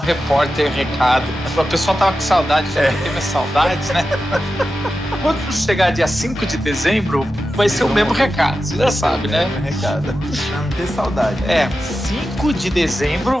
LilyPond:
<<
  \new Staff \with { instrumentName = "Distorted electric guitar" } { \clef bass \time 4/4 \key g \major \tempo 4 = 180 <d, a, d>8 <d, a, d>8 <d, a, d>8 <d, a, d>8 <d, a, d>8 <d, a, d>8 <d, a, d>8 <d, a, d>8 | <d, a, d>8 <d, a, d>8 <d, a, d>8 <d, a, d>8 <d, a, d>8 <d, a, d>8 <d, a, d>8 <g, d g>8 | <g, d g>8 <g, d g>8 <g, d g>8 <g, d g>8 <g, d g>8 <g, d g>8 <g, d g>8 <g, d g>8 | <g, d g>8 <g, d g>8 <g, d g>8 <g, d g>8 <g, d g>8 <g, d g>8 <g, d g>8 <g, d g>8 |
<d, a, d>8 <d, a,>8 <d, a,>8 <d, a,>8 <d, a,>8 <d, a,>8 <d, a, d>8 <d, a,>8 | <d, a, d>8 <d, a,>8 <d, a,>8 <d, a,>8 <d, a,>8 <d, a,>8 <d, a, d>8 <g, d g>8 | <g, d g>8 <g, d>8 <g, d>8 <g, d>8 <g, d>8 <g, d>8 <g, d g>8 <g, d>8 | <g, d g>8 <g, d>8 <g, d>8 <g, d>8 <g, d>8 <g, d>8 <g, d g>8 <g, d>8 |
<c g c'>8 <c g>8 <c g>8 <c g>8 <c g>8 <c g>8 <c g c'>8 <c g>8 | <c g c'>8 <c g>8 <c g>8 <c g>8 <c g>8 <c g>8 <c g c'>8 <c g>8 | }
  \new Staff \with { instrumentName = "Distorted electric guitar" } { \clef bass \time 4/4 \key g \major <d, a, d>8 <d, a, d>8 <d, a, d>8 <d, a, d>8 <d, a, d>8 <d, a, d>8 <d, a, d>8 <d, a, d>8 | <d, a, d>8 <d, a, d>8 <d, a, d>8 <d, a, d>8 <d, a, d>8 <d, a, d>8 <d, a, d>8 <g, d g>8 | <g, d g>8 <g, d g>8 <g, d g>8 <g, d g>8 <g, d g>8 <g, d g>8 <g, d g>8 <g, d g>8 | <g, d g>8 <g, d g>8 <g, d g>8 <g, d g>8 <g, d g>8 <g, d g>8 <g, d g>8 <g, d g>8 |
<d, a, d>8 <d, a,>8 <d, a,>8 <d, a,>8 <d, a,>8 <d, a,>8 <d, a, d>8 <d, a,>8 | <d, a, d>8 <d, a,>8 <d, a,>8 <d, a,>8 <d, a,>8 <d, a,>8 <d, a, d>8 <g, d g>8 | <g, d g>8 <g, d>8 <g, d>8 <g, d>8 <g, d>8 <g, d>8 <g, d g>8 <g, d>8 | <g, d g>8 <g, d>8 <g, d>8 <g, d>8 <g, d>8 <g, d>8 <g, d g>8 <g, d>8 |
<c g c'>8 <c g>8 <c g>8 <c g>8 <c g>8 <c g>8 <c g c'>8 <c g>8 | <c g c'>8 <c g>8 <c g>8 <c g>8 <c g>8 <c g>8 <c g c'>8 <c g>8 | }
  \new Staff \with { instrumentName = "Picked electric bass" } { \clef bass \time 4/4 \key g \major d,,8 d,,8 d,,8 d,,8 d,8 d,,8 d,,8 d,,8 | d,,8 d,,8 d,,8 d,,8 d,,4 d,,8 g,,8 | g,,8 g,,8 g,,8 g,,8 g,8 g,,8 g,,8 g,,8 | g,,8 g,,8 g,,8 g,,8 g,,4 g,,8 b,,8 |
d,,8 d,,8 d,,4 d,,8 a,,8 a,,8 d,,8 | d,,8 d,,8 d,,4 d,,8 a,,8 a,,8 g,,8 | g,,8 g,,8 g,,4 g,,8 d,8 d,,8 g,,8 | g,,8 g,,8 g,,4 g,,8 d,8 d,,8 g,,8 |
c,8 c,8 c,4 c,8 g,8 g,,8 c,8 | c,8 c,8 c,4 c,8 g,8 g,,8 c,8 | }
  \new DrumStaff \with { instrumentName = "Drums" } \drummode { \time 4/4 r4 r4 r4 r4 | r4 r4 r4 r4 | r4 r4 r4 r4 | r4 r4 r4 r4 |
r4 r4 r4 r4 | r4 r4 r4 r4 | r4 r4 r4 r4 | r4 r4 r4 r4 |
<hho bd>8 sn8 <hho bd>8 sn8 <hho bd>8 sn8 <hho bd>8 sn8 | <hho bd>8 sn8 <hho bd>8 sn8 <hho bd>8 sn8 <hho bd>8 sn8 | }
>>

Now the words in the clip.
repórter, recado. O pessoal tava com saudade, já que eu tenho minha saudade, né? Quando chegar dia 5 de dezembro, vai ser o vamos- mesmo recado. Você já Vai ser sabe, o né? mesmo recado. Pra não ter saudade. É, né? 5 de dezembro